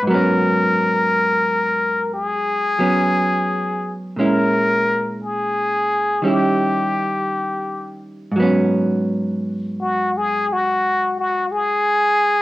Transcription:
0.00 4.15 G#2 soft
0.00 0.10 B4 medium
0.07 2.77 F#3 soft
0.07 2.79 B3 soft
0.07 2.11 A#4 medium
0.14 2.80 C#4 soft
2.14 3.97 G#4 medium
2.79 4.16 F#3 soft
2.79 4.17 B3 soft
2.79 4.18 C#4 soft
4.16 6.24 A#2 soft
4.16 6.23 G#3 soft
4.16 6.24 C#4 soft
4.21 6.26 E4 soft
4.21 5.18 A#4 medium
5.24 6.31 G#4 medium
6.22 8.33 D#3 soft
6.22 8.34 G3 soft
6.22 8.34 C#4 soft
6.27 8.35 E4 soft
6.27 8.02 G4 medium
8.32 12.42 G#2 soft
8.36 12.42 F#3 soft
8.36 12.42 B3 soft
8.42 12.42 C#4 soft
9.81 10.18 F#4 medium
10.17 10.54 G#4 medium
10.53 11.15 F#4 medium
11.19 11.53 F#4 medium
11.52 12.42 G#4 medium

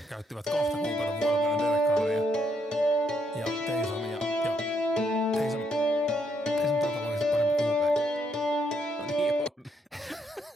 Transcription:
0.46 0.84 D4 medium
0.84 1.22 E4 medium
1.21 1.58 D4 medium
1.59 1.96 D4 medium
1.96 2.34 A3 medium
2.34 2.71 C#4 medium
2.71 3.08 D4 medium
3.09 3.46 C#4 medium
3.46 3.83 E4 medium
3.83 4.21 F#4 medium
4.21 4.57 E4 medium
4.59 4.96 E4 medium
4.96 5.34 A3 medium
5.33 5.71 C#4 medium
5.71 6.08 D4 medium
6.08 6.46 C#4 medium
6.46 6.84 D4 medium
6.83 7.21 E4 medium
7.21 7.57 D4 medium
7.58 7.95 D4 medium
7.96 8.33 B3 medium
8.34 8.71 D4 medium
8.71 9.09 E4 medium
9.09 9.45 D4 medium

